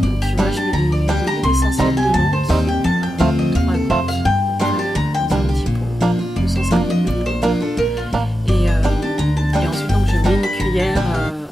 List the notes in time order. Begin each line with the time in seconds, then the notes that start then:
0.03 G1 G2 D5
0.22 G4
0.37 G3 A#3 D4 G4
0.56 D4 G4 A5
0.73 D2 D3 A#5
0.92 D5
1.08 G3 A#3 D4 G4 G5
1.27 D4 G4 A#5
1.43 C2 C3 C6
1.62 A5
1.78 C2 D#3 G3 C4 D#4 G4 A#5
1.97 C4 G4 G#5
2.14 D2 G2 A5
2.33 C5
2.48 D#2 D#3 G3 C4 D#4 G4 D#5
2.67 C4 G4 G5
2.84 F2 A5
3.03 G5
3.18 D2 F3 A3 C4 F4 F5
3.39 D#5
3.55 D#2 C3 F5
3.74 A4
3.90 F2 A3 C4 F4 C5
4.08 F5
4.25 G2 G5
4.59 G3 A#3 D4 G4 C6
4.79 D4 G4 A5
4.95 D2 D3 A#5
5.14 G5
5.30 C2 G3 A#3 D4 G4
5.49 D4 G4
5.66 A#1 A#2
6.00 F3 A#3 D4 F4
6.19 D4 F4
6.36 F1 F2 D5
6.56 C5
6.71 F3 A#3 D4 F4 D5
6.90 D4 F4 D#5
7.07 A#1 A#2 D5
7.26 C5
7.42 F3 A#3 D4 F4 A#4
7.60 D4 F4 A4
7.77 A#1 A#2 A#4
7.97 F4
8.13 A1 A2 A#3 D4
8.48 G1 G2 D5
8.67 D#5
8.83 G3 A#3 D4 G4 G5
9.02 D4 G4 A5
9.18 D2 D3 A#5
9.37 A5
9.53 G3 A#3 D4 G4 G5
9.72 D4 G4 F5
9.89 G1 G2 G5
10.08 A5
10.24 G3 A#3 D4 G4 A#5
10.43 B5
10.60 A1 D3 A#5
10.80 A5
10.95 A#1 G3 A#3 D4 G4 G5
11.14 D4 G4 F5